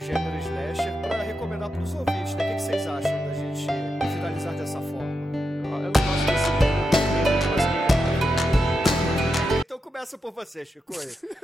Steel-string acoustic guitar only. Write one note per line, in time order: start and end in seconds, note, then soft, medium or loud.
0.00 0.12 D3 soft
0.00 0.45 G4 soft
0.12 1.40 E2 medium
0.12 2.07 B3 soft
0.46 2.38 G4 soft
1.41 1.73 E2 soft
1.73 2.06 F2 soft
2.07 4.01 G2 medium
2.07 3.37 D4 soft
2.38 3.69 G4 soft
3.04 4.01 D3 soft
3.38 4.03 D4 soft
3.69 4.04 G4 medium
4.02 5.92 G2 medium
4.02 4.99 D3 soft
4.02 5.93 B3 medium
4.02 5.32 D4 medium
4.02 4.35 G4 medium
4.36 5.63 G4 medium
5.00 7.90 D3 soft
5.34 5.93 D4 soft
5.64 5.92 G4 soft